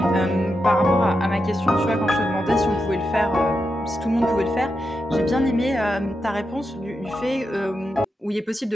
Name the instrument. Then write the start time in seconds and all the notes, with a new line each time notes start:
grand piano
0.00 F#2 F3 C4 C#4 F5 A#5
0.04 A#4
0.64 C5 F#5 C6
0.82 F#2 F3 C4 C#4 A#4 C#5 C#6
0.86 G#5
1.66 G#2 D#3 C4 D4 G4 D#5 A#5 D#6
2.08 G#5 D#6 G#6
2.47 D#2 D#3 A#3 D#4 F#4 G#4 D#5 G#5
3.13 A#4 E5 A#5
3.33 D#2 D#3 A#3 D#4 F#4 C#5 G#5 C#6
4.20 D#2 D#3 A#3 D#4 F#4 A#4 E5 A#5
5.10 D#2 D#3 G#3 C#4 D#4 A#4 D#5
7.05 D#5 G#5
7.11 C#6 D#6
7.96 G#2 G#4 C#5 E5 G#5